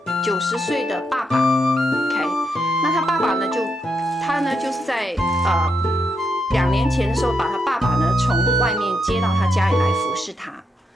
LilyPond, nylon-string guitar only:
\new Staff \with { instrumentName = "Nylon-string guitar" } { \time 4/4 \key f \lydian \tempo 4 = 94 f4 <d' f' a'>4 c4 <d' f' a'>4 | e4 <c' e' a'>4 e4 <b e' gis'>4 | f4 <f' g' a'>4 c4 <f' g' a'>4 | b,4 <dis' a' b'>4 fis4 <dis' a' b'>4 | }